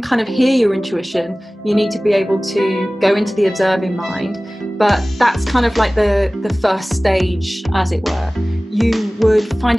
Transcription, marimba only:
0.27 G3 C4 E4 G4
0.72 G3 C4 E4 G4
1.71 G3 C4 E4 G4
2.29 G3 C4 E4 G4
2.58 G3 B3 E4 G4
3.03 G3 B3 E4 G4
3.73 G3 B3 E4 G4
4.19 G3 B3 E4 G4
4.60 G3 B3 E4 G4
4.89 G3 C4 E4 G4
5.34 G3 C4 E4 G4
6.33 G3 C4 E4 G4
6.91 G3 C4 E4 G4
7.20 G3 B3 E4 G4
7.65 G3 B3 E4 G4
8.35 G3 B3 E4 G4
8.80 G3 B3 E4 G4
9.22 G3 B3 E4 G4
9.51 G3 C4 E4 G4

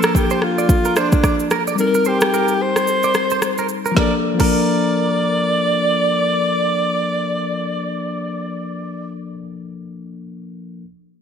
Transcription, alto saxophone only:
Already playing: A4
0.17 G4
0.44 F4
0.98 D4
1.80 A#4
2.08 G4
2.62 C5
3.98 D5
4.41 D5

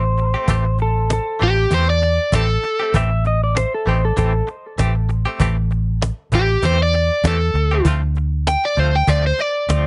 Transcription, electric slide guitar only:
Already playing: C5
0.82 A4
1.13 A4
2.96 E5
3.27 D#5
3.44 D5
3.57 C5
3.74 A4
3.88 C5
4.05 A4
4.19 A4

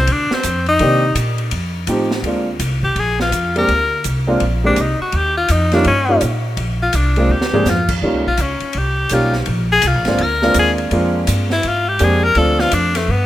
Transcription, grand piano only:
0.80 D#3 A#3 C4 D4 G4
1.88 F3 A3 C4 D#4 G4
2.25 G#3 A#3 C4 D4 F4
3.55 G#3 A#3 C4 D4 G4
4.27 G#3 A#3 C4 D4 F4
4.64 G#3 A#3 C4 D4 G4
5.73 G3 A#3 C#4 D#4 F4
6.09 G3 A#3 C#4 D#4 F4
7.17 G#3 A#3 C4 D4 F4
7.53 G#3 A#3 C4 D4 G#4
8.03 G3 A#3 C#4 D#4 F4
9.11 G3 A#3 C#4 D#4 G4
10.07 G#3 A#3 C4 D4 F4
10.42 G#3 A#3 C4 D4 F4
10.92 G#3 A#3 C4 D4 F4
12.00 G#3 A#3 C4 D4 G4
12.36 F3 A3 C4 D4 F4

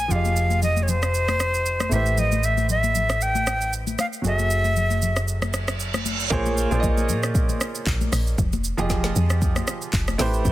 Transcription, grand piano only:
Already playing: A#3 F4 G#4 C5 C#5
0.08 F3 F4 G4
0.13 G#4 D#5
1.89 A3 E4 G4
1.94 B4 C5
4.22 F#3 F#4 G#4
4.26 A4 E5
6.30 A#3 F4 G#4 C5 C#5
6.70 A#3 F4 G#4 C5 D5
6.80 D#5
8.77 F3 F4 G4 G#4 D#5
10.18 A3 E4 G4 B4 C5

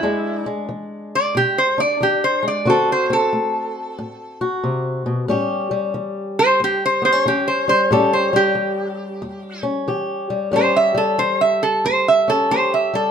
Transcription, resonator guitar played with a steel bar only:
Already playing: E4
1.15 D5
1.37 G4
1.58 C5
1.80 D5
2.03 G4
2.24 C5
2.48 D5
2.70 A4
2.92 C5
3.13 A4
6.39 C5
6.64 G4
6.86 C5
7.05 C5
7.28 G4
7.48 C5
7.69 C5
7.93 A4
8.13 C5
8.36 G4
10.56 C5
10.76 E5
10.98 A4
11.19 C5
11.41 E5
11.63 A4
11.86 C5
12.08 E5
12.30 A4
12.51 C5
12.74 E5
12.95 A4

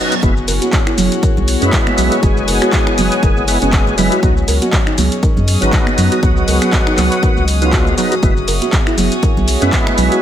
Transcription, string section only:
Already playing: C#4 G#4 D#5
0.23 F#4
0.62 C#5
1.83 G#5
4.23 C#4
4.96 G#4
5.43 D#6
8.23 F#4
8.37 C#5
9.00 G#5

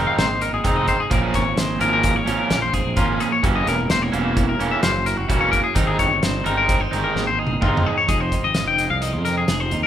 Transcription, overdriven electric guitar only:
Already playing: D#3 G#3 C4 D#4
0.64 D#3 G#3 C4 D#4
1.10 A#2 F3 A#3 C#4
1.80 A#2 F3 A#3 C#4
2.27 A#2 F3 A#3 C#4
2.97 A#2 F3 A#3 C#4
3.43 C#3 E3 A#3 C#4
4.12 C#3 E3 A#3 C#4
4.59 C#3 E3 A#3 C#4
5.29 C#3 E3 A#3 C#4
5.75 D#3 G#3 C4 D#4
6.44 D#3 G#3 C4 D#4
6.91 D#3 G#3 C4 D#4
7.61 D#3 G#3 C4 D#4

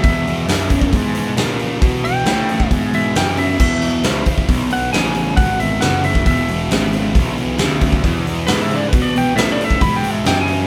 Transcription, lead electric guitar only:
0.03 E5
2.05 G5
2.70 E5
2.95 E5
3.17 G5
3.38 E5
3.60 E5
4.73 F#5
4.93 G#5
5.37 F#5
5.60 E5
5.81 F#5
6.05 E5
6.27 E5
8.47 B4
8.61 E5
8.76 D5
8.88 B4
9.02 D5
9.18 G5
9.37 E5
9.52 D5
9.64 E5
9.82 B5
9.96 G5
10.11 E5
10.27 G5
10.41 G#5

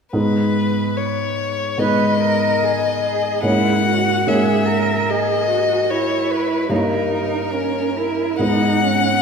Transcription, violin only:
0.14 B4
0.97 C#5
1.79 D#5
3.45 F#5
4.28 E5
5.09 D#5
5.90 C#5
6.30 B4
6.70 A#4
8.41 F#5

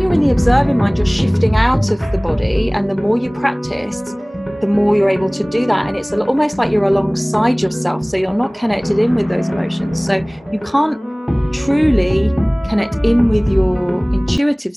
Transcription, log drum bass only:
0.10 E2
0.79 E2
1.19 F#2
1.74 G2
2.28 A1
11.28 B1
12.10 C#2
12.38 B1
13.19 A1
13.46 B1
14.28 D2

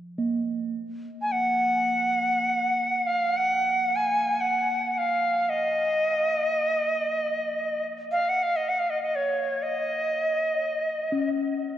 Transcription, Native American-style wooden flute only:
1.22 G#5
1.32 F#5
3.07 F5
3.36 F#5
3.96 G#5
4.40 F#5
4.91 F#5
4.98 F5
5.49 D#5
8.12 F5
8.29 F#5
8.43 F5
8.56 D#5
8.69 F#5
8.79 F5
8.90 D#5
9.03 D#5
9.15 C#5
9.63 D#5

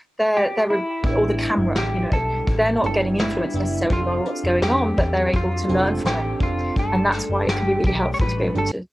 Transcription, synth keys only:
1.03 B3 D4 E4 G4
2.81 B3 D4 E4 G4
3.53 B3 D4 E4 G4
3.89 C4 D4 G4 A4
5.68 C4 D4 G4 A4
6.39 C4 D4 G4 A4
6.76 A3 D4 G4 A4
8.54 A3 D4 G4 A4

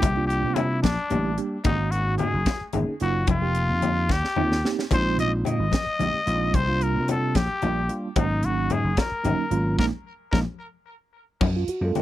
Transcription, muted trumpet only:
Already playing: G4
0.27 G4
0.55 E4
0.82 D4
1.65 D#4
1.91 F#4
2.18 G#4
3.02 F#4
3.30 F4
4.12 G4
4.93 C5
5.20 D#5
5.47 D#5
6.55 C5
6.83 A#4
7.11 A4
7.36 G4
8.18 D#4
8.45 F#4
8.72 G#4
8.99 A#4
9.79 A#4
10.31 A#4

